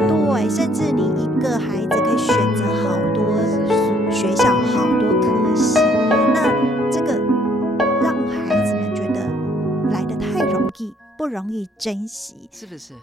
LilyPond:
<<
  \new Staff \with { instrumentName = "Grand piano" } { \time 3/4 \key gis \phrygian \tempo 4 = 84 a'4 gis'4 r8 cis''8 | b'2 a'4 | b'2 dis''8 cis''8 | b'2 cis''4 |
dis''2 r8 cis''8 | }
  \new Staff \with { instrumentName = "Grand piano" } { \time 3/4 \key gis \phrygian gis,16 fis16 dis'16 b16 dis16 fis16 dis'16 b8 fis16 dis'16 b16 | a,16 gis16 e'16 cis'16 e16 gis16 e'16 cis'8 gis16 e'16 cis'16 | b,16 a16 dis'16 b16 fis16 a16 dis'16 b8 a16 dis'16 b16 | cis16 b16 gis'16 e'16 gis16 b16 gis'16 e'8 b16 gis'16 e'16 |
gis,16 gis16 fis'16 b16 dis16 gis16 fis'16 b8 gis16 fis'16 b16 | }
>>